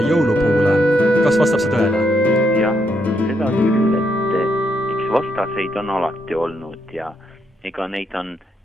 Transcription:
Already playing: nylon-string guitar G2, clarinet B4
0.03 nylon-string guitar F3 B3 D4
0.36 nylon-string guitar D3
0.66 nylon-string guitar F3 B3 D4
0.99 nylon-string guitar C3 G3 A3 E4
1.15 nylon-string guitar G3 A3 E4
1.62 nylon-string guitar G2
1.78 nylon-string guitar G3 A3 E4
1.92 clarinet C5
2.25 nylon-string guitar C3 G3 A3 E4
2.55 nylon-string guitar G3 A3 E4
2.88 nylon-string guitar G2
3.04 nylon-string guitar G3 A3 E4
3.18 nylon-string guitar G3 A3 E4
3.47 nylon-string guitar C3
3.51 nylon-string guitar G3, clarinet G4
3.57 nylon-string guitar A3
3.62 nylon-string guitar E4

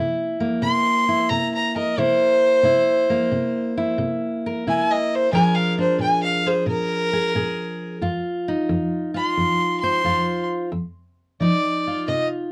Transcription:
Already playing: steel-string acoustic guitar C3 A#3 E4
0.40 steel-string acoustic guitar A#3
0.62 steel-string acoustic guitar C3, fiddle C6
1.09 steel-string acoustic guitar E4
1.30 steel-string acoustic guitar C3, fiddle A#5
1.55 fiddle A#5
1.76 steel-string acoustic guitar A#4, fiddle D#5
1.98 steel-string acoustic guitar C3 E4, fiddle C5
2.63 steel-string acoustic guitar C3 E4
3.10 steel-string acoustic guitar A#3
3.32 steel-string acoustic guitar C3
3.78 steel-string acoustic guitar E4
3.98 steel-string acoustic guitar C3
4.46 steel-string acoustic guitar A#4
4.67 steel-string acoustic guitar C3 E4, fiddle G#5
4.91 fiddle D#5
5.15 fiddle C5
5.32 steel-string acoustic guitar A#2 F3 D4 G#4 A#4, fiddle G#5
5.55 fiddle F5
5.79 steel-string acoustic guitar D4, fiddle C5
5.98 steel-string acoustic guitar A#2, fiddle G#5
6.23 fiddle F5
6.46 steel-string acoustic guitar G#4, fiddle C5
6.66 steel-string acoustic guitar A#2, fiddle A#4
7.13 steel-string acoustic guitar G#4
7.35 steel-string acoustic guitar A#2 G#4
8.02 steel-string acoustic guitar F2 F4
8.48 steel-string acoustic guitar D#4
8.69 steel-string acoustic guitar F2
9.14 steel-string acoustic guitar F4, fiddle C6
9.37 steel-string acoustic guitar F2
9.80 steel-string acoustic guitar C5, fiddle C6
10.04 steel-string acoustic guitar F2 F4
10.72 steel-string acoustic guitar F2
11.40 steel-string acoustic guitar F3 D#4, fiddle D5
11.87 steel-string acoustic guitar F4
12.08 steel-string acoustic guitar C3, fiddle D#5

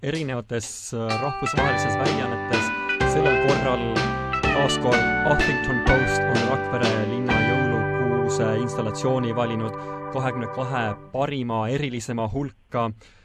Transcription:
0.14 closed hi-hat
0.63 closed hi-hat
1.10 clean electric guitar G4, closed hi-hat
1.46 clean electric guitar E5
1.55 fingered electric bass G1, steel-string acoustic guitar G2 D3 G3 B3 D4 G4, pedal steel guitar G4 B4, clean electric guitar D5, kick, ride
1.60 pedal steel guitar D5
2.04 steel-string acoustic guitar G3 B3 D4 G4, snare, ride
2.51 steel-string acoustic guitar G3 B3 D4 G4, clean electric guitar B4, snare, ride
2.89 clean electric guitar B4
3.00 fingered electric bass C2, steel-string acoustic guitar C3 G3 C4 E4 G4, pedal steel guitar G4 C5 D5, clean electric guitar C5, kick, ride
3.26 clean electric guitar C5, pedal steel guitar E5
3.48 fingered electric bass B1, steel-string acoustic guitar G3 C4 E4 G4, snare, ride
3.96 fingered electric bass C2, steel-string acoustic guitar G3 C4 E4 G4, clean electric guitar G4, snare, ride
4.33 clean electric guitar E5
4.43 fingered electric bass D2, steel-string acoustic guitar D3 A3 D4 F#4 A4, tonewheel organ F#4 A4 D5, pedal steel guitar G4 A4 E5, clean electric guitar D5, kick, ride
4.63 pedal steel guitar F#4
4.69 clean electric guitar D5, pedal steel guitar D5
4.91 fingered electric bass B1, steel-string acoustic guitar A3 D4 F#4 A4, clean electric guitar F#5, snare, ride
5.39 fingered electric bass A1, steel-string acoustic guitar A3 D4 F#4 A4, clean electric guitar A5, snare, ride
5.86 fingered electric bass G1, steel-string acoustic guitar G2 D3 G3 D4 G4 B4, pedal steel guitar F#4 B4 D5, tonewheel organ G4 B4 D5, clean electric guitar G5, kick, ride
6.06 pedal steel guitar G4
6.34 steel-string acoustic guitar G3 D4 G4 B4, snare, ride
6.81 steel-string acoustic guitar G3 D4 G4 B4, snare, ride
7.26 steel-string acoustic guitar G2 D3, pedal steel guitar G4 B4
7.31 fingered electric bass G1, steel-string acoustic guitar G3 D4, tonewheel organ G4 B4 D5, pedal steel guitar D5, clean electric guitar G5, kick
7.36 steel-string acoustic guitar G4 B4

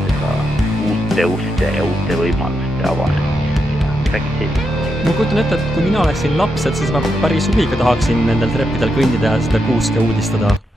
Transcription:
0.08 fingered electric bass D1, distorted electric guitar D2, kick, open hi-hat
0.58 fingered electric bass A1, distorted electric guitar A2, kick, open hi-hat
0.86 snare
1.09 snare, open hi-hat
1.58 fingered electric bass G1, distorted electric guitar G2, kick, open hi-hat
2.08 fingered electric bass C2, distorted electric guitar C3, snare
2.33 kick
2.85 snare
3.07 fingered electric bass D1, distorted electric guitar D2, mid tom
3.56 kick
3.81 kick
4.06 fingered electric bass D1, distorted electric guitar D2, kick, crash
4.55 fingered electric bass D#1, distorted electric guitar D#2, lead electric guitar C5, kick
4.82 snare
5.05 fingered electric bass D1, distorted electric guitar D2, snare, crash
5.57 snare
5.86 lead electric guitar A#4
6.04 fingered electric bass D#1, distorted electric guitar D#2, kick, crash
6.57 lead electric guitar A4
6.81 lead electric guitar G4
7.02 fingered electric bass G1, distorted electric guitar G2, snare, crash
7.30 lead electric guitar F4
7.52 fingered electric bass D1, distorted electric guitar D2, kick
8.02 fingered electric bass D#1, distorted electric guitar D#2, lead electric guitar D4, kick, crash
9.01 snare, crash
9.50 fingered electric bass A1, distorted electric guitar A2, kick
10.00 crash
10.50 fingered electric bass D1, distorted electric guitar D2, kick

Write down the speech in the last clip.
seda uute uste ja uute võimaluste avanemist ja midagi sellist ma kujutan ette, et kui mina oleksin laps, et siis ma päris huviga tahaksin nendel treppidel kõndida ja seda kuuske uudistada.